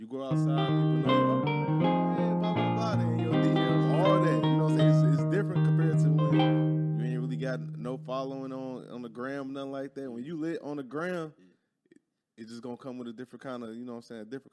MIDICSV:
0, 0, Header, 1, 2, 480
1, 0, Start_track
1, 0, Key_signature, -3, "major"
1, 0, Tempo, 374065
1, 394, Time_signature, 4, 2, 24, 8
1, 16916, End_track
2, 0, Start_track
2, 0, Title_t, "Hollow-body jazz guitar"
2, 0, Program_c, 0, 26
2, 393, Note_on_c, 0, 51, 65
2, 743, Note_on_c, 0, 67, 73
2, 861, Note_off_c, 0, 51, 0
2, 877, Note_on_c, 0, 51, 69
2, 1336, Note_off_c, 0, 51, 0
2, 1346, Note_on_c, 0, 48, 64
2, 1360, Note_on_c, 0, 55, 45
2, 1365, Note_on_c, 0, 58, 38
2, 1370, Note_off_c, 0, 67, 0
2, 1374, Note_on_c, 0, 62, 46
2, 1398, Note_on_c, 0, 72, 95
2, 1830, Note_off_c, 0, 48, 0
2, 1837, Note_on_c, 0, 50, 56
2, 1856, Note_off_c, 0, 72, 0
2, 1884, Note_on_c, 0, 70, 74
2, 2148, Note_off_c, 0, 50, 0
2, 2153, Note_on_c, 0, 51, 61
2, 2298, Note_off_c, 0, 55, 0
2, 2310, Note_on_c, 0, 53, 68
2, 2315, Note_off_c, 0, 51, 0
2, 2317, Note_off_c, 0, 58, 0
2, 2322, Note_on_c, 0, 60, 43
2, 2325, Note_off_c, 0, 62, 0
2, 2332, Note_on_c, 0, 63, 47
2, 2340, Note_off_c, 0, 70, 0
2, 2363, Note_on_c, 0, 68, 79
2, 2780, Note_off_c, 0, 53, 0
2, 2795, Note_on_c, 0, 53, 75
2, 3110, Note_off_c, 0, 68, 0
2, 3125, Note_on_c, 0, 68, 42
2, 3260, Note_off_c, 0, 60, 0
2, 3263, Note_off_c, 0, 68, 0
2, 3266, Note_off_c, 0, 63, 0
2, 3271, Note_off_c, 0, 53, 0
2, 3275, Note_on_c, 0, 46, 65
2, 3286, Note_on_c, 0, 53, 53
2, 3290, Note_on_c, 0, 62, 53
2, 3298, Note_on_c, 0, 65, 54
2, 3312, Note_on_c, 0, 68, 60
2, 3742, Note_off_c, 0, 46, 0
2, 3758, Note_on_c, 0, 46, 70
2, 4075, Note_off_c, 0, 65, 0
2, 4091, Note_on_c, 0, 65, 54
2, 4219, Note_off_c, 0, 46, 0
2, 4225, Note_off_c, 0, 62, 0
2, 4226, Note_off_c, 0, 65, 0
2, 4237, Note_off_c, 0, 68, 0
2, 4244, Note_off_c, 0, 53, 0
2, 4246, Note_on_c, 0, 51, 66
2, 4264, Note_on_c, 0, 55, 47
2, 4267, Note_on_c, 0, 60, 49
2, 4276, Note_on_c, 0, 63, 51
2, 4286, Note_on_c, 0, 67, 50
2, 4563, Note_off_c, 0, 67, 0
2, 4568, Note_on_c, 0, 67, 78
2, 4728, Note_off_c, 0, 51, 0
2, 4733, Note_on_c, 0, 51, 73
2, 5044, Note_off_c, 0, 63, 0
2, 5049, Note_on_c, 0, 63, 46
2, 5195, Note_off_c, 0, 67, 0
2, 5200, Note_on_c, 0, 72, 88
2, 5209, Note_off_c, 0, 51, 0
2, 5214, Note_on_c, 0, 51, 65
2, 5531, Note_off_c, 0, 63, 0
2, 5536, Note_on_c, 0, 63, 45
2, 5679, Note_off_c, 0, 51, 0
2, 5681, Note_off_c, 0, 72, 0
2, 5684, Note_on_c, 0, 51, 68
2, 5692, Note_on_c, 0, 70, 80
2, 6009, Note_off_c, 0, 63, 0
2, 6014, Note_on_c, 0, 63, 41
2, 6145, Note_off_c, 0, 70, 0
2, 6150, Note_on_c, 0, 75, 87
2, 6171, Note_off_c, 0, 51, 0
2, 6171, Note_on_c, 0, 51, 65
2, 6637, Note_off_c, 0, 51, 0
2, 6653, Note_on_c, 0, 51, 74
2, 7111, Note_off_c, 0, 51, 0
2, 7127, Note_on_c, 0, 51, 67
2, 7130, Note_off_c, 0, 63, 0
2, 7135, Note_on_c, 0, 67, 44
2, 7444, Note_off_c, 0, 67, 0
2, 7460, Note_on_c, 0, 67, 41
2, 7594, Note_off_c, 0, 51, 0
2, 7610, Note_on_c, 0, 51, 64
2, 7918, Note_off_c, 0, 75, 0
2, 7936, Note_on_c, 0, 72, 43
2, 8069, Note_off_c, 0, 51, 0
2, 8073, Note_off_c, 0, 72, 0
2, 8075, Note_off_c, 0, 67, 0
2, 8087, Note_on_c, 0, 51, 62
2, 8111, Note_off_c, 0, 55, 0
2, 8116, Note_on_c, 0, 63, 63
2, 8133, Note_off_c, 0, 60, 0
2, 8138, Note_on_c, 0, 67, 60
2, 8161, Note_on_c, 0, 72, 56
2, 8204, Note_on_c, 0, 79, 83
2, 13850, Note_off_c, 0, 51, 0
2, 13857, Note_off_c, 0, 79, 0
2, 13864, Note_off_c, 0, 63, 0
2, 13875, Note_off_c, 0, 67, 0
2, 13887, Note_off_c, 0, 72, 0
2, 16916, End_track
0, 0, End_of_file